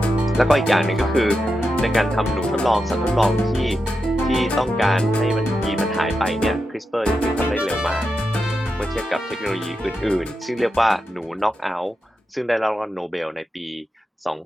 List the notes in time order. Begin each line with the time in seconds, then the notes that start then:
Already playing: A1 G2 G3
0.02 E3 E4 E5, cowbell, high conga, maracas
0.18 high conga, low agogo, maracas
0.35 E3 G3 E4 G4 A4, cowbell, high conga, low agogo, maracas
0.50 A2 E3 E4 E5, cowbell, maracas
0.66 G2 G3, cowbell, high conga, low conga, low agogo, maracas
0.83 E3 E4 E5, cowbell, high conga, maracas
0.98 D2 G2 G3, cowbell, high conga, low agogo, maracas
1.14 A3 A4 C5, maracas
1.30 A2 A3, cowbell, high bongo, high conga, low agogo, maracas
1.46 F3 F4 F5, high conga, maracas
1.62 C3 F3 C4 F4 F5, cowbell, high conga, low agogo, maracas
1.78 A1 A3 A4 C5, cowbell, low bongo, low agogo, maracas
1.94 D3 D4, cowbell, low bongo, maracas
2.10 A2 A3 A4 C5, high conga, maracas
2.26 D2, cowbell, low bongo, high conga, low agogo, maracas
2.42 G2 F3 G3 F4 F5, low bongo, high conga, maracas
2.58 F3 F4 F5, cowbell, high conga, maracas
2.75 high conga, low agogo, maracas
2.90 F3 A3 F4 A4 C5, cowbell, high conga, low agogo, maracas
3.06 A1 F3 F4 F5, cowbell, maracas
3.22 A2 A3, cowbell, high conga, low conga, low agogo, maracas
3.38 F3 F4 F5, cowbell, high conga, low conga, maracas
3.53 E1 A2 A3, cowbell, high conga, low timbale, low agogo, maracas
3.69 G3 G4 A#4, high conga, maracas
3.85 cowbell, high conga, low agogo, maracas
4.02 E3 E4 E5, high conga, maracas
4.18 C3 E3 C4 E4 E5, cowbell, high conga, low agogo, maracas
4.33 A#1 G3 G4 A#4, cowbell, low agogo, maracas
4.50 D3 D4, cowbell, high conga, maracas
4.66 A#1 A#2 G3 A#3 G4 A#4, maracas
4.82 A1, cowbell, high conga, low timbale, low agogo, maracas
4.98 A2 E3 A3 E4 E5, high conga, maracas
5.14 E3 E4 E5, cowbell, high conga, maracas
5.30 high conga, low agogo, maracas
5.46 G2 G3 G4 A4, cowbell, high conga, low agogo, maracas
5.62 E2 E3 E4 E5, cowbell, maracas
5.78 A2 A3, cowbell, high conga, low conga, low agogo, maracas
5.94 E3 E4 E5, cowbell, high conga, maracas
6.10 D2 A2 A3, cowbell, high conga, low agogo, maracas
6.26 A3 A4 C5, high conga, maracas
6.42 D2 D3 F3 A3 D4 F4 A4, cowbell, high conga, high timbale, maracas
7.06 D2 D3 F3 A3 D4 F4 A4, cowbell, high conga, high timbale, maracas
7.22 D2 D3 F3 A3 D4 F4 A4, cowbell, high conga, high timbale, maracas
7.37 D2 D3 F3 A3 D4 F4 A4, cowbell, high conga, high timbale, maracas
7.41 A4
7.56 A#4 D5
7.69 D2 F3 F4 A4 D5 F5, cowbell, high conga, maracas
7.85 C5 E5, high conga, low agogo, maracas
8.01 A3 A4 D5 A5, cowbell, high conga, low agogo, maracas
8.18 A1, cowbell, maracas
8.34 F4 A4 C5 F5 F6, cowbell, high conga, low conga, low agogo, maracas
8.50 C4 C5 C6, cowbell, high conga, maracas
8.66 E1 F4 A4, cowbell, high conga, low agogo, maracas
8.82 E4 G4 E5 E6, high conga, maracas
8.98 cowbell, high conga, low agogo, maracas
9.14 A#3 G4 A#4 A#5, high conga, maracas
9.30 cowbell, high conga, low agogo, maracas
9.46 A#1 E4 G4 E5 E6, cowbell, low agogo, maracas
9.62 cowbell, high conga, maracas
9.78 A#1 A#3 F4 A4 A#4 A#5, high conga, maracas
9.94 A1 G4 A#4, cowbell, high conga, low agogo, maracas
10.10 E4 E5 E6, high conga, maracas
10.26 E3 E4 E5, cowbell, high conga, maracas
10.41 high conga, low agogo, maracas
10.57 G3 G4 G5, cowbell, high conga, low agogo, maracas
10.74 E2, cowbell, maracas
10.90 E4 E5 E6, cowbell, high conga, low conga, low agogo, maracas
11.06 A3 A4 A5, cowbell, high conga, maracas
11.21 D2, cowbell, high conga, low timbale, low agogo, maracas
11.38 F4 F5 F6, high conga, maracas
11.54 cowbell, high conga, high timbale, low agogo, maracas
11.70 C4 C5 C6, high conga, high timbale, maracas
11.85 cowbell, high conga, low timbale, low agogo, maracas
11.96 high conga
12.01 A1 F4 F5 F6, cowbell, low timbale, low agogo, maracas
12.07 high conga
12.17 cowbell, high bongo, high conga, low timbale, maracas
12.28 high bongo, low conga
12.34 C2 C4 C5 C6, maracas
12.40 low bongo, low conga
12.49 D2 A4 C5, cowbell, low bongo, low timbale, low agogo, maracas
12.60 low conga
12.65 F4 C5 E5 F5 F6, low timbale, maracas
12.71 low bongo, low conga